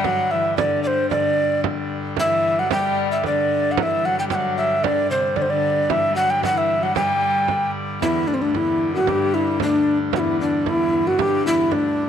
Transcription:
Already playing: G2 D3
0.04 F#3 F#5, frame drum
0.31 E3 E5, frame drum
0.57 D3 D5, frame drum
0.84 C5 D5, frame drum
1.11 D3 D5, frame drum
1.38 frame drum
1.64 frame drum
1.90 frame drum
2.17 E3 E5, frame drum
2.44 frame drum
2.59 F#3 F#5
2.71 G3 G5, frame drum
3.12 E5
3.24 D3 D5, frame drum
3.72 F#5
3.77 G2 D3 E3 F#5, frame drum
3.83 E5
4.04 F#3 F#5, frame drum
4.19 G3 G5
4.30 F#3 G5, frame drum
4.35 F#5
4.57 E5, frame drum
4.82 D3 D5, frame drum
5.10 C3 C5, frame drum
5.36 D3 D5, frame drum
5.42 C5
5.50 D3 D5
5.64 frame drum
5.89 E3 E5, frame drum
6.10 G3
6.15 F#3 F#5, frame drum
6.30 G5
6.41 F#3 F#5, frame drum
6.53 E3
6.58 E5
6.70 frame drum
6.81 F#3 F#5
6.93 G3 G5, frame drum
7.48 frame drum
8.00 E2 G2 D3 E4, frame drum
8.28 D2 D4, frame drum
8.34 C4
8.39 D2 D4
8.54 E2 E4, frame drum
8.81 frame drum
8.93 F#2 F#4
9.06 G2 G4, frame drum
9.34 E4, frame drum
9.58 D2, frame drum
9.62 D4
9.87 frame drum
10.13 E2 F#4, frame drum
10.19 E4
10.40 D4, frame drum
10.66 E2 E4, frame drum
10.92 frame drum
11.06 F#2 F#4
11.19 G2 G4, frame drum
11.46 E2 E4
11.72 D2 D4, frame drum

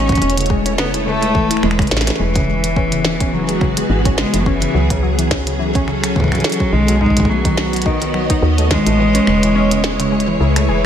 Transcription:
Already playing: A1 A3 B3 C#4 F#4 C#5 D#5
0.06 E3 E4, kick, closed hi-hat
0.12 kick, closed hi-hat
0.18 C#4, kick
0.22 E1, closed hi-hat
0.30 closed hi-hat
0.37 C#3, closed hi-hat
0.41 closed hi-hat
0.46 G#3 B4, closed hi-hat
0.50 kick
0.66 C#4, closed hi-hat
0.78 C#3 B3, snare
0.94 G#3, closed hi-hat
1.06 C#3 A3
1.22 G#3, closed hi-hat
1.35 E3, kick
1.51 E4, finger snap, closed hi-hat
1.57 finger snap
1.63 E1 E3 G#3, finger snap
1.71 finger snap
1.79 C#3, finger snap, kick, closed hi-hat
1.82 closed hi-hat
1.87 closed hi-hat
1.91 A1 E3 C#4, snare, closed hi-hat
1.97 snare, closed hi-hat
2.01 snare, closed hi-hat
2.07 C#4, snare, closed hi-hat
2.10 snare
2.16 snare
2.20 E1 E3 G#3
2.35 C#3, kick, closed hi-hat
2.42 B3
2.48 G#3
2.56 G#4
2.64 E3, closed hi-hat
2.76 C#4, kick
2.92 C#3 F#4, closed hi-hat
3.05 E3, snare
3.20 C#4, kick, closed hi-hat
3.33 C#3 F#3
3.49 G#3, closed hi-hat
3.61 C#3, finger snap, kick
3.77 G#3, closed hi-hat
3.90 G#1 E3
4.05 C#4, kick, closed hi-hat
4.18 C#3 G#3, snare
4.34 F#1 E3, closed hi-hat
4.40 F#3
4.46 E3 F#3 C#4, kick
4.62 C#3, closed hi-hat
4.74 C#2 F#3
4.90 C#3, kick, closed hi-hat
5.03 F#3
5.19 E3, closed hi-hat
5.24 C#4
5.31 C#4, kick, snare
5.47 C#3 A4, closed hi-hat
5.59 E3
5.75 C#4, kick, closed hi-hat
5.88 C#3, finger snap
6.03 F#3, finger snap, closed hi-hat
6.16 C#3 E3, kick
6.20 kick
6.24 kick
6.28 F#3, kick
6.32 finger snap, kick, closed hi-hat
6.35 kick, closed hi-hat
6.38 kick, closed hi-hat
6.41 E3 F#3, kick, snare, closed hi-hat
6.50 closed hi-hat
6.52 closed hi-hat
6.54 closed hi-hat
6.60 C#4, kick
6.73 B1 D#3 G#3 B3
6.88 F#3, closed hi-hat
7.01 G#3 D#4, kick
7.06 F#4, kick
7.10 kick
7.17 D#3, kick, closed hi-hat
7.20 kick
7.25 kick
7.29 F#3 A3
7.45 D#3, kick, closed hi-hat
7.57 A3, snare
7.73 F#3 C#5 D#5, closed hi-hat
7.76 closed hi-hat
7.82 closed hi-hat
7.86 D#3 D#4, kick
8.02 D#3, closed hi-hat
8.14 F#3, finger snap
8.30 D#4, kick, closed hi-hat
8.42 D#2 D#3
8.58 A3, closed hi-hat
8.71 D#3 G#3, kick, snare
8.86 A1 A3, closed hi-hat
8.99 E3 G#3
9.15 C#4, closed hi-hat
9.21 E4
9.27 E1 C#3, finger snap
9.43 E3, closed hi-hat
9.56 C#4
9.71 C#3, closed hi-hat
9.84 G#3, snare
10.00 C#3 B4, closed hi-hat
10.12 G#3
10.20 closed hi-hat
10.28 E3
10.40 C#2 C#3
10.56 A3, finger snap, closed hi-hat
10.69 E1 E3 G#4

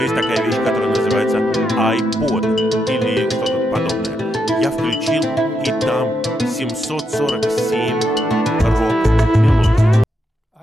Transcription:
Already playing: A3 E4 B4
0.07 E3 A4
0.22 claves
0.36 E4 G4, closed hi-hat
0.52 C4, closed hi-hat
0.66 E4
0.95 A3, closed hi-hat
1.11 C4, closed hi-hat
1.54 E3 E4, closed hi-hat
1.69 C4, closed hi-hat
1.99 closed hi-hat
2.12 closed hi-hat
2.28 closed hi-hat
2.43 A3
2.58 claves
2.71 A3, closed hi-hat
2.87 C4, closed hi-hat
3.01 B3
3.17 G4
3.30 C4, closed hi-hat
3.46 closed hi-hat, claves
3.75 E3
3.89 A3 D4 A4 E5, closed hi-hat
4.05 closed hi-hat
4.19 G3
4.34 A4, closed hi-hat
4.48 E4, closed hi-hat
4.63 closed hi-hat
4.78 E3
4.92 claves
5.06 E4, closed hi-hat
5.22 C4, closed hi-hat
5.37 E4
5.65 A3, closed hi-hat
5.81 C4, closed hi-hat
6.24 E3 E4 B4 F#5, closed hi-hat
6.40 B3, closed hi-hat
6.70 closed hi-hat
6.83 closed hi-hat
6.99 closed hi-hat
7.13 A3
7.29 closed hi-hat, claves
7.42 A3, closed hi-hat, swell
7.58 B3, closed hi-hat
7.72 A4
7.88 A3
8.01 D4 A4, closed hi-hat
8.17 closed hi-hat, claves
8.31 A3
8.46 E3, closed hi-hat
8.60 A1 A3 E4 G4 C5 A5, kick, cabasa
8.76 cabasa
8.90 G3
9.05 A1 A4, cabasa
9.19 E4, cross-stick, cabasa
9.34 A2, cabasa
9.48 E3, kick
9.64 kick, cabasa, claves
9.78 A2 E4 G4, cabasa
9.93 C4, cabasa

